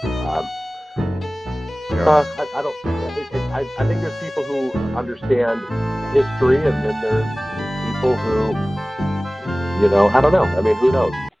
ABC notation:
X:1
M:4/4
L:1/16
Q:1/4=127
K:A
V:1 name="Bandoneon"
z16 | z16 | z12 z2 [GB]2 | [K:Am] [Ac]4 [eg]4 [d^f]2 [fa]4 [dg]2- |
[dg]3 [df]2 [ce]3 [Gd]2 [Ac]4 [ce]2 | [cf]4 [ac']4 [fa]2 [ac']4 [^gb]2 |]
V:2 name="Violin"
^d2 f6 z2 A4 B2 | c4 B4 A2 G2 B3/2 c/2 B2 | c12 z4 | [K:Am] a8 a8 |
b4 a4 g4 g4 | a8 a8 |]
V:3 name="Bandoneon"
[B,^DA]2 z6 [B,DA]2 z2 [B,DA]2 z2 | [CEA]2 z6 [DEG]2 z2 [DEG]2 z2 | [CFA]2 z6 [CFA]2 z2 [CFA]2 z2 | [K:Am] z16 |
z16 | z16 |]
V:4 name="Upright piano" clef=bass
[B,,,B,,F,B,^DA]2 z6 [F,,,F,,F,B,DA]2 z2 [B,,,B,,]2 z2 | [E,,E,A,CA]2 z6 [E,,E,B,DG]2 z2 [B,,,B,,]2 z2 | [A,,,A,,E,A,CF]2 z6 [E,,,E,,E,A,CF]2 z2 [A,,,A,,]2 z2 | [K:Am] [A,,,A,,E,A,CA]6 [E,,,E,,E,A,CA]2 [D,,D,A,C^F]2 z2 [A,,,A,,D,A,CF]2 z/2 E,,/2 =F,,/2 ^F,,/2 |
[G,,,G,,D,G,B,G]6 [D,,D,G,B,G]2 [G,,,G,,D,G,CE]2 z2 [G,,,G,,D,G,CE]2 z2 | [F,,C,F,A,F]6 [C,,C,F,A,F]2 [F,,D,F,A,CF]2 z2 [F,,D,F,A,CF]2 z/2 ^C,,/2 D,,/2 z/2 |]
V:5 name="Double bass" clef=bass
B,,,2 z6 F,,,2 z2 B,,,2 z2 | E,,2 z6 E,,2 z2 B,,,2 z2 | A,,,2 z6 E,,,2 z2 A,,,2 z2 | [K:Am] A,,,6 E,,,2 D,,2 z2 A,,,2 F,,,2 |
G,,,6 D,,2 G,,,2 z2 G,,,2 z2 | F,,6 C,,2 F,,2 z2 F,,2 D,,2 |]